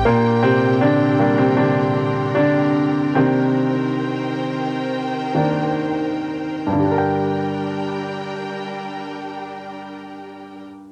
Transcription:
<<
  \new Staff \with { instrumentName = "String section" } { \time 4/4 \key g \minor \tempo 4 = 66 <bes, d' g' bes' g''>1 | <ees c'' g''>1 | <g d' bes' g''>1 | }
  \new Staff \with { instrumentName = "Grand piano" } { \time 4/4 \key g \minor << { <bes, bes>8 <c c'>8 <d d'>8. <c c'>16 <d d'>4 <d d'>4 | <c c'>2. r4 | r1 | } \\ { r4. <g bes d'>2~ <g bes d'>8 | <ees bes d'>4. r4 <ees bes d'>8 r4 | <g, d g d' bes' g''>1 | } >> }
>>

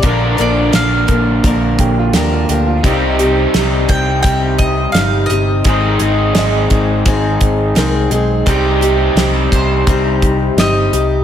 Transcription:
<<
  \new Staff \with { instrumentName = "Mandolin" } { \time 4/4 \key c \minor \tempo 4 = 85 d''8 d''8 f''2 r4 | r4. g''8 g''8 ees''8 f''8 ees''8~ | ees''4. r2 r8 | r4. c''4. ees''4 | }
  \new Staff \with { instrumentName = "Upright piano" } { \time 4/4 \key c \minor r2 r8 g'16 f'16 g'16 f'16 g'16 f'16 | ees'8 r2. r8 | r4 <d'' ees''>2 bes'8 aes'8 | g'8 r2. r8 | }
  \new Staff \with { instrumentName = "Steel-string acoustic guitar" } { \time 4/4 \key c \minor <bes, d f bes d' bes'>8 <f bes d' bes'>8 <f bes d' bes'>8 <f bes d' bes'>8 <bes, d f bes d' bes'>4 <f bes d' bes'>8 <f bes d' bes'>8 | <c g c' ees' g'>8 <c' ees' g'>8 <g c' ees' g'>4 <c g c' ees' g'>4 <g c' ees' g'>8 <c' ees' g'>8 | <aes, ees aes c' ees' aes'>8 <aes c' ees' aes'>8 <aes c' ees' aes'>8 <aes c' ees' aes'>8 <aes, ees aes c' ees' aes'>4 <aes c' ees' aes'>8 <aes c' ees' aes'>8 | <c g c' ees' g'>8 <c' ees' g'>8 <g c' ees' g'>4 <c g c' ees' g'>4 <g c' ees' g'>8 <c' ees' g'>8 | }
  \new Staff \with { instrumentName = "Overdriven electric guitar" } { \time 4/4 \key c \minor <bes, d f bes d' bes'>1 | <c g c' ees' g'>1 | <aes, ees aes c' ees' aes'>1 | <c g c' ees' g'>1 | }
  \new Staff \with { instrumentName = "Picked electric bass" } { \clef bass \time 4/4 \key c \minor bes,,8 bes,,8 bes,,8 bes,,8 bes,,8 bes,,8 ees,8 d,8 | c,4 c,8 c,8 c,4 g,,8 g,,8 | aes,,8 aes,,8 aes,,8 aes,,8 aes,,8 aes,,8 c,8 b,,8 | c,4 c,8 c,8 c,4 g,,8 c,8 | }
  \new DrumStaff \with { instrumentName = "Drums" } \drummode { \time 4/4 <hh bd>8 hh8 <hh sn>8 <hh bd>8 <hh bd>8 <hh bd>8 <hh sn>8 hh8 | <hh bd>8 hh8 <hh sn>8 <hh bd>8 <hh bd>8 <hh bd>8 <hh sn>8 hh8 | <hh bd>8 hh8 <hh sn>8 <hh bd>8 <hh bd>8 <hh bd>8 <hh sn>8 hh8 | <hh bd>8 hh8 <hh sn>8 <hh bd>8 <hh bd>8 <hh bd>8 <hh sn>8 hh8 | }
>>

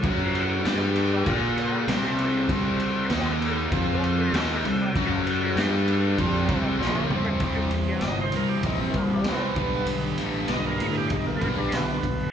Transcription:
<<
  \new Staff \with { instrumentName = "Tonewheel organ" } { \time 4/4 \key c \mixolydian \tempo 4 = 98 <fis' cis'' fis''>4 <g' d'' g''>4 <f' bes' f''>4 <c' e' g' e''>4~ | <c' e' g' e''>4 <ees' bes' ees''>4 <f' c'' f''>4 <e' g' c'' g''>4 | <fis' cis'' fis''>4 <g' d'' g''>4 <e' g' c'' g''>2 | r1 |
r1 | }
  \new Staff \with { instrumentName = "Tonewheel organ" } { \time 4/4 \key c \mixolydian r1 | r1 | r1 | r4 <d'' ees''>16 c''16 bes'16 g'16 ees'16 c'16 bes16 g16 b4 |
r4 <d'' ees''>16 bes'16 bes'16 g'16 ees'16 bes16 bes16 g16 b4 | }
  \new Staff \with { instrumentName = "Distorted electric guitar" } { \time 4/4 \key c \mixolydian <fis cis' fis'>4 <g d' g'>4 <bes f' bes'>4 <c g c'>4 | <c g c'>4 <ees bes ees'>4 <f c' f'>4 <ees bes ees'>8 <c g>8 | <fis cis' fis'>4 <g d' g'>4 <f c' f'>8 <c g c'>8 <bes, f bes>8 <c g c'>8 | <c e g c' e' c''>4. <c e g c' e' c''>4. <c e g c' e' c''>8 <b d' g' b'>8~ |
<b d' g' b'>4 <b d' g' b'>4. <b d' g' b'>4 r8 | }
  \new Staff \with { instrumentName = "Distorted electric guitar" } { \clef bass \time 4/4 \key c \mixolydian <fis cis' fis'>4 <g d' g'>4 <bes f' bes'>4 <c g c'>4 | <c g c'>4 <ees bes ees'>4 <f c' f'>4 <ees bes ees'>8 <c g>8 | <fis cis' fis'>4 <g d' g'>4 <f c' f'>8 <c g c'>8 <bes, f bes>8 <c g c'>8 | <c g c'>8 <c g>8 <c g>8 <c g>8 <c g c'>8 <c g>8 <c g c'>8 <g, d g>8 |
<g, d>8 <g, d g>8 <g, d>8 <g, d>8 <g, d>8 <g, d g>8 <g, d>8 <g, d>8 | }
  \new Staff \with { instrumentName = "Fingered electric bass" } { \clef bass \time 4/4 \key c \mixolydian fis,4 g,4 bes,4 c,4 | c,4 ees,4 f,4 ees,8 c,8 | fis,4 g,4 f,8 c,8 bes,,8 c,8 | c,8 e,8 g,,8 c,8 bes,,8 c,8 c,8 b,,8 |
b,,8 a,,8 b,,8 a,8 b,,8 b,,8 b,,8 b,,8 | }
  \new DrumStaff \with { instrumentName = "Drums" } \drummode { \time 4/4 <cymc bd>8 cymc8 <cymc sn>8 cymc8 <cymc bd>8 cymc8 <cymc sn>8 cymc8 | <cymc bd>8 cymc8 <cymc sn>8 cymc8 <cymc bd>8 cymc8 <cymc sn>8 cymc8 | <cymc bd>8 cymc8 <cymc sn>8 cymc8 <cymc bd>8 <cymc bd>8 sn16 tommh16 toml16 tomfh16 | <bd cymr>8 cymr8 <cymr sn>8 cymr8 <bd cymr>8 <bd cymr>8 <cymr sn>8 <bd cymr>8 |
cymr8 cymr8 <cymr sn>8 cymr8 <bd cymr>8 <bd cymr>8 <cymr sn>8 <bd cymr>8 | }
>>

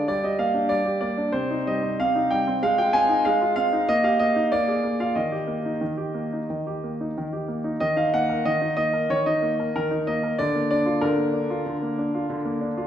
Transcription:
\new Staff \with { instrumentName = "Grand piano" } { \time 4/4 \key ees \major \tempo 4 = 94 << { d''16 ees''16 f''8 d''8 d''8 c''8 ees''8 f''8 g''8 | f''16 g''16 aes''8 f''8 f''8 ees''16 f''16 ees''8 d''8. f''16 | ees''2. r4 | \key bes \phrygian ees''16 f''16 ges''8 ees''8 ees''8 des''16 ees''8. bes'8 ees''8 |
d''8 d''8 bes'2~ bes'8 r8 | } \\ { g16 g'16 bes16 d'16 g16 g'16 bes16 d'16 c16 ees'16 g16 c'16 c16 ees'16 g16 c'16 | aes16 f'16 c'16 ees'16 aes16 f'16 c'16 ees'16 bes16 g'16 bes16 ees'16 bes16 aes'16 bes16 f'16 | ees16 g'16 bes16 ees'16 ees16 g'16 bes16 ees'16 ees16 g'16 bes16 ees'16 ees16 g'16 bes16 ees'16 | ees16 ees'16 bes16 bes'16 ees16 ees'16 bes16 bes'16 ees16 ees'16 bes16 bes'16 ees16 ees'16 bes16 bes'16 |
d16 bes16 d'16 f'16 d16 bes16 d'16 f'16 d16 bes16 d'16 f'16 d16 bes16 d'16 f'16 | } >> }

